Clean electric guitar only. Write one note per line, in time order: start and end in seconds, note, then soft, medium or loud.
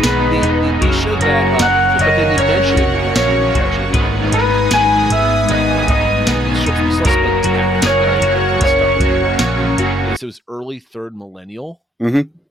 0.00 0.81 G#2 medium
0.00 0.89 B3 medium
0.00 0.41 D#4 medium
0.00 0.81 B4 medium
0.42 0.89 D#4 medium
0.81 3.93 F#3 medium
0.81 1.59 A#4 medium
1.21 1.98 F#4 medium
1.60 3.93 A#4 medium
1.98 2.18 E4 medium
2.18 2.76 F#4 soft
2.38 3.14 C#4 medium
2.77 3.53 F#4 medium
3.16 4.01 C#4 medium
3.54 4.01 F#4 medium
3.93 7.05 G#2 medium
3.93 4.70 B4 medium
4.33 5.10 D#4 medium
4.71 7.05 B4 medium
5.50 6.26 B3 medium
5.88 6.65 D#4 medium
6.28 7.13 B3 medium
6.66 7.13 D#4 medium
7.05 10.16 F#3 medium
7.05 7.83 A#4 medium
7.44 8.21 F#4 medium
7.83 8.02 G#4 medium
8.02 10.16 A#4 medium
8.22 8.99 F#4 medium
8.61 9.38 C#4 medium
9.00 9.77 F#4 medium
9.39 10.16 C#4 medium
9.79 10.16 F#4 medium